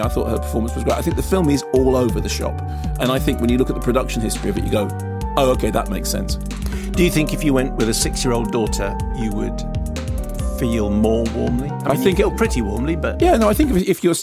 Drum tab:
HH |x-----x-----x---------x---x-x---|x-----x-----x---------x---x-xxxx|x-----x-----x---------x---x-x---|x-----x-----x---------xxxxx-o-x-|
CP |----------------x---------------|------------------------x-------|----------------x---------------|------------------------x-------|
SD |----------------o---r-----------|----------r-------------o-------|----------------o---r-----------|------------------------o---r---|
BD |o-------------------o-----------|o-----o-------------o-----o-----|o-------------------o-----------|o-----o-------------o-----o-o---|

HH |x-----x-----x---------x---x-x---|x-----x-----x---------x---x-xxxx|x-----x-----x---------x---x-x---|x-----x-----x---------xxxxx-o-x-|
CP |----------------x---------------|------------------------x-------|----------------x---------------|------------------------x-------|
SD |----------------o---r-----------|----------r-------------o-------|----------------o---r-----------|------------------------o---r---|
BD |o-------------------o-----------|o-----o-------------o-----o-----|o-------------------o-----------|o-----o-------------o-----o-o---|